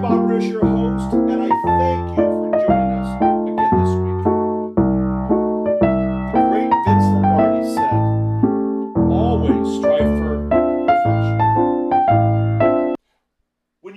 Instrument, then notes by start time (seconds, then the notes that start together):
grand piano
Already playing: G5
0.09 G3 A#3 F4
0.62 C2
1.12 A#3 C4 E4
1.51 A#5
1.64 F2 A5
2.17 A3 D#4 F4 D5
2.53 D#5
2.68 C2 F5
3.20 A3 D#4 F4 G5
3.58 A5
3.72 F#2 F#3
4.25 A3 D#4 F#4
4.78 C2
5.29 A3 D#4 F#4
5.66 D5
5.81 C2 E5
6.33 A#3 C4 E4 G5
6.71 A#5
6.86 G1 G2 A5
7.24 G5
7.37 A#3 C4 E4 E5
7.77 A5
7.91 A1
8.43 A3 C#4 G4
8.95 E1 E2
9.48 A3 C#4 G4
9.83 D5
9.99 D2
10.51 C4 D4 F4 E5
10.88 F5
11.05 A1
11.40 A5
11.55 C4 D4 F4
11.92 G5
12.08 A1 F5
12.60 C4 D4 F4 E5